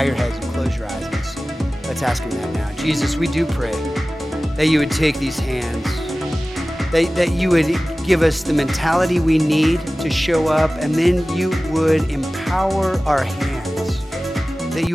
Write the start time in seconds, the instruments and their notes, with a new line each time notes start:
Already playing: analog synth bass E2, string section G#2 B2 E3 B3 E4, analog synth lead G#4
0.07 synth arpeggio sound C#4 C#5, closed hi-hat
0.18 synth arpeggio sound C#4 C#5, kick, snare, clap, closed hi-hat, ride
0.30 synth arpeggio sound E4 E5, closed hi-hat
0.42 analog synth bass E2, synth arpeggio sound C#4 C#5, open hi-hat, ride
0.54 analog synth bass E2, synth arpeggio sound E4 E5, closed hi-hat
0.66 synth arpeggio sound E5 E6, kick, closed hi-hat, ride
0.78 closed hi-hat
0.89 analog synth bass E1, synth arpeggio sound C#4 C#5, snare, open hi-hat, ride
1.01 synth arpeggio sound E4 E5, closed hi-hat
1.13 synth arpeggio sound C#4 C#5, kick, snare, clap, closed hi-hat, ride
1.25 synth arpeggio sound E5 E6, closed hi-hat
1.36 analog synth bass D2, synth arpeggio sound C#4 C#5, open hi-hat, ride
1.49 synth arpeggio sound E4 E5, closed hi-hat
1.60 synth arpeggio sound C#4 C#5, kick, closed hi-hat, ride
1.72 synth arpeggio sound G#4 G#5, closed hi-hat, ride
1.84 analog synth bass E2, synth arpeggio sound C#5 C#6, open hi-hat, ride
1.96 synth arpeggio sound C#4 C#5, closed hi-hat
2.07 synth arpeggio sound C#4 C#5, analog synth lead F#4, kick, snare, clap, closed hi-hat, ride
2.20 synth arpeggio sound E4 E5, closed hi-hat
2.31 analog synth bass E2, synth arpeggio sound C#4 C#5, open hi-hat, ride
2.43 analog synth bass E2, synth arpeggio sound E4 E5, closed hi-hat
2.55 synth arpeggio sound E5 E6, kick, closed hi-hat, open hi-hat, ride
2.67 closed hi-hat
2.78 analog synth bass E1, synth arpeggio sound C#4 C#5, analog synth lead D4, clap, open hi-hat, ride
2.90 synth arpeggio sound E4 E5, closed hi-hat
3.02 synth arpeggio sound C#4 C#5, kick, snare, clap, closed hi-hat, ride
3.14 synth arpeggio sound E5 E6, closed hi-hat
3.26 analog synth bass D2, synth arpeggio sound C#4 C#5, open hi-hat, ride
3.38 synth arpeggio sound E4 E5, closed hi-hat
3.49 string section A2 D3 F#3 D4 F#4, synth arpeggio sound C#4 C#5, analog synth lead A4, kick, closed hi-hat, ride
3.61 synth arpeggio sound G#4 G#5, snare, closed hi-hat
3.73 analog synth bass D2, synth arpeggio sound C#5 C#6, open hi-hat, ride
3.85 synth arpeggio sound C#4 C#5, closed hi-hat
3.96 synth arpeggio sound C#4 C#5, kick, snare, clap, closed hi-hat, ride
4.08 synth arpeggio sound E4 E5, closed hi-hat
4.20 analog synth bass D2, synth arpeggio sound C#4 C#5, open hi-hat, ride
4.32 analog synth bass D2, synth arpeggio sound E4 E5, closed hi-hat
4.43 synth arpeggio sound E5 E6, kick, closed hi-hat, ride
4.56 closed hi-hat
4.67 analog synth bass D1, synth arpeggio sound C#4 C#5, snare, open hi-hat, ride
4.79 synth arpeggio sound E4 E5, closed hi-hat
4.91 synth arpeggio sound C#4 C#5, kick, snare, clap, closed hi-hat, ride
5.03 synth arpeggio sound E5 E6, closed hi-hat
5.14 analog synth bass A1, synth arpeggio sound C#4 C#5, open hi-hat, ride
5.27 synth arpeggio sound E4 E5, closed hi-hat
5.38 synth arpeggio sound C#4 C#5, kick, closed hi-hat, ride, noise sweep
5.50 synth arpeggio sound G#4 G#5, closed hi-hat, ride
5.62 analog synth bass D2, synth arpeggio sound C#5 C#6, open hi-hat, ride
5.74 synth arpeggio sound C#4 C#5, closed hi-hat
5.85 synth arpeggio sound C#4 C#5, analog synth lead F#4, kick, snare, clap, closed hi-hat, ride
5.97 synth arpeggio sound E4 E5, closed hi-hat
6.09 analog synth bass D2, synth arpeggio sound C#4 C#5, open hi-hat, ride
6.21 analog synth bass D2, synth arpeggio sound E4 E5, closed hi-hat
6.32 synth arpeggio sound E5 E6, kick, closed hi-hat, ride
6.45 closed hi-hat
6.56 analog synth bass D1, synth arpeggio sound C#4 C#5, analog synth lead E4, snare, clap, open hi-hat, ride
6.68 synth arpeggio sound E4 E5, closed hi-hat
6.80 synth arpeggio sound C#4 C#5, kick, snare, clap, closed hi-hat, ride
6.92 synth arpeggio sound E5 E6, closed hi-hat
7.03 analog synth bass D2, synth arpeggio sound C#4 C#5, open hi-hat, ride
7.16 synth arpeggio sound E4 E5, snare, closed hi-hat, ride
7.27 string section G#2 C#3 E3 C#4 E4, synth arpeggio sound C#4 C#5, analog synth lead E4, kick, closed hi-hat, ride, shaker
7.39 synth arpeggio sound G#4 G#5, snare, closed hi-hat, shaker
7.51 analog synth bass C#2, synth arpeggio sound C#5 C#6, open hi-hat, ride
7.63 synth arpeggio sound C#4 C#5, closed hi-hat, shaker
7.73 synth arpeggio sound C#4 C#5, kick, snare, clap, closed hi-hat, ride, shaker
7.86 synth arpeggio sound E4 E5, closed hi-hat, shaker
7.98 analog synth bass C#2, synth arpeggio sound C#4 C#5, open hi-hat, ride
8.09 analog synth bass C#2, synth arpeggio sound E4 E5, closed hi-hat, shaker
8.21 synth arpeggio sound E5 E6, kick, closed hi-hat, ride, shaker
8.34 closed hi-hat, shaker
8.45 analog synth bass G#1, synth arpeggio sound C#4 C#5, snare, open hi-hat, ride
8.57 synth arpeggio sound E4 E5, closed hi-hat, shaker
8.69 synth arpeggio sound C#4 C#5, kick, snare, clap, closed hi-hat, ride, shaker
8.81 synth arpeggio sound E5 E6, closed hi-hat, shaker
8.92 analog synth bass B1, synth arpeggio sound C#4 C#5, open hi-hat, ride
9.05 synth arpeggio sound E4 E5, closed hi-hat, shaker
9.16 string section B3, synth arpeggio sound C#4 C#5, kick, closed hi-hat, ride, shaker
9.28 synth arpeggio sound G#4 G#5, closed hi-hat, ride, shaker
9.39 analog synth bass C#2, synth arpeggio sound C#5 C#6, open hi-hat, ride
9.51 synth arpeggio sound C#4 C#5, closed hi-hat, shaker
9.63 analog synth lead C#4, synth arpeggio sound C#4 C#5, kick, snare, clap, closed hi-hat, ride, shaker
9.74 synth arpeggio sound E4 E5, closed hi-hat, shaker
9.87 analog synth bass C#2, synth arpeggio sound C#4 C#5, open hi-hat, ride
9.99 analog synth bass C#2, synth arpeggio sound E4 E5, closed hi-hat, shaker
10.11 synth arpeggio sound E5 E6, kick, closed hi-hat, open hi-hat, ride, shaker
10.23 closed hi-hat, shaker
10.34 analog synth bass G#1, analog synth lead B3, synth arpeggio sound C#4 C#5, clap, open hi-hat, ride
10.46 synth arpeggio sound E4 E5, closed hi-hat, shaker
10.57 synth arpeggio sound C#4 C#5, kick, snare, clap, closed hi-hat, ride, shaker
10.70 synth arpeggio sound E5 E6, closed hi-hat, shaker
10.81 analog synth bass B1, synth arpeggio sound C#4 C#5, open hi-hat, ride
10.94 synth arpeggio sound E4 E5, closed hi-hat, shaker
11.05 string section A2 F#3 C#4 F#4, synth arpeggio sound C#4 C#5, analog synth lead F#4, kick, closed hi-hat, ride, shaker
11.17 synth arpeggio sound G#4 G#5, snare, closed hi-hat, shaker
11.28 analog synth bass F#2, synth arpeggio sound C#5 C#6, open hi-hat, ride
11.41 synth arpeggio sound C#4 C#5, closed hi-hat, shaker
11.52 synth arpeggio sound C#4 C#5, kick, snare, clap, closed hi-hat, ride, shaker
11.64 synth arpeggio sound E4 E5, closed hi-hat, shaker
11.75 analog synth bass F#2, synth arpeggio sound C#4 C#5, open hi-hat, ride
11.88 analog synth bass F#2, synth arpeggio sound E4 E5, closed hi-hat, shaker
11.98 synth arpeggio sound E5 E6, kick, closed hi-hat, ride, shaker
12.00 ride
12.12 closed hi-hat, shaker
12.23 analog synth bass F#1, synth arpeggio sound C#4 C#5, snare, open hi-hat, ride
12.35 synth arpeggio sound E4 E5, closed hi-hat, shaker
12.47 synth arpeggio sound C#4 C#5, kick, snare, clap, closed hi-hat, ride, shaker
12.59 synth arpeggio sound E5 E6, closed hi-hat, shaker
12.70 analog synth bass E2, synth arpeggio sound C#4 C#5, open hi-hat, ride
12.83 synth arpeggio sound E4 E5, closed hi-hat, shaker
12.94 synth arpeggio sound C#4 C#5, kick, closed hi-hat, ride, shaker
13.06 synth arpeggio sound G#4 G#5, closed hi-hat, ride, shaker
13.18 analog synth bass F#2, synth arpeggio sound C#5 C#6, open hi-hat, ride
13.29 synth arpeggio sound C#4 C#5, closed hi-hat, shaker
13.40 synth arpeggio sound C#4 C#5, analog synth lead A4, kick, snare, clap, closed hi-hat, ride, shaker
13.53 synth arpeggio sound E4 E5, closed hi-hat, shaker
13.65 analog synth bass F#2, synth arpeggio sound C#4 C#5, open hi-hat, ride
13.77 analog synth bass F#2, synth arpeggio sound E4 E5, closed hi-hat, shaker
13.88 synth arpeggio sound E5 E6, kick, closed hi-hat, open hi-hat, ride, shaker
14.00 closed hi-hat, shaker
14.12 analog synth bass F#1, synth arpeggio sound E4 E5, analog synth lead C#5, clap, open hi-hat, ride
14.24 synth arpeggio sound E4 E5, closed hi-hat, shaker
14.35 synth arpeggio sound E5 E6, kick, snare, clap, closed hi-hat, ride, shaker
14.48 synth arpeggio sound C#4 C#5, closed hi-hat, shaker
14.59 analog synth bass E2, synth arpeggio sound C#5 C#6, open hi-hat, ride
14.71 synth arpeggio sound G#3 G#4, closed hi-hat, shaker
14.83 string section G#2 B2 E3 B3 E4, synth arpeggio sound C#4 C#5, analog synth lead G#4, kick, closed hi-hat, ride, shaker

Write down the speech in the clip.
your heads and close your eyes and let's, let's ask Him that now. Jesus, we do pray that you would take these hands, that, that you would give us the mentality we need to show up, and then you would empower our hands that you